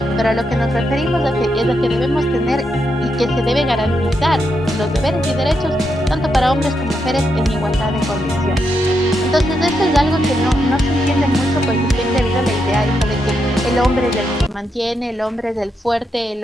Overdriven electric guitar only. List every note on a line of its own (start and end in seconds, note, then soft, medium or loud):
0.00 0.20 F3 medium
0.00 0.20 G#3 medium
0.00 0.20 C4 medium
0.00 0.20 F4 medium
8.56 8.84 F#2 medium
8.56 8.85 C#3 medium
8.56 8.85 F#3 medium
8.56 8.85 A#3 medium
8.56 8.84 C#4 medium
8.56 8.82 F#4 medium
8.83 9.68 A#3 soft
8.83 9.70 C#4 soft
8.83 9.67 F#4 medium
8.88 9.66 F#3 soft
9.67 10.21 F#3 medium
9.67 10.24 A#3 medium
9.67 10.26 C#4 medium
9.72 10.25 F#4 medium
10.23 10.79 F#3 medium
10.23 10.80 A#3 medium
10.23 10.83 C#4 medium
10.27 10.81 F#4 medium
10.77 11.89 F#2 medium
10.77 11.90 C#3 medium
10.77 11.88 F#3 medium
10.82 11.90 A#3 medium
10.82 11.92 C#4 medium
10.82 11.93 F#4 medium
11.89 12.43 F#3 medium
11.89 12.45 A#3 medium
11.89 12.48 C#4 medium
11.94 12.48 F#4 medium
12.44 13.01 F#3 medium
12.44 13.02 A#3 medium
12.44 13.02 C#4 medium
12.49 13.03 F#4 medium
13.00 13.29 C#3 medium
13.00 13.29 F3 loud
13.00 13.30 G#3 medium
13.00 13.29 C4 medium
13.00 13.26 F4 medium
13.27 14.13 C4 medium
13.27 14.12 F4 soft
13.32 14.12 G#3 medium
14.11 14.47 F3 medium
14.11 14.47 G#3 medium
14.11 14.47 C4 medium
14.15 14.47 F4 medium